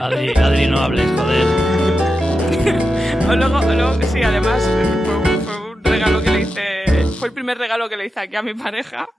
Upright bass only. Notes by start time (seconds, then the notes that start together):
0.36 D2
0.97 D#2
1.58 E2
2.59 A1
3.21 D2
4.22 A1
4.84 D2
5.25 D2
5.86 D2
6.06 D2
6.26 D2
6.87 D2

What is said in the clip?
Adri, Adri, no hables, joder. O luego, o luego, sí, además fue, fue un regalo que le hice, fue el primer regalo que le hice aquí a mi pareja.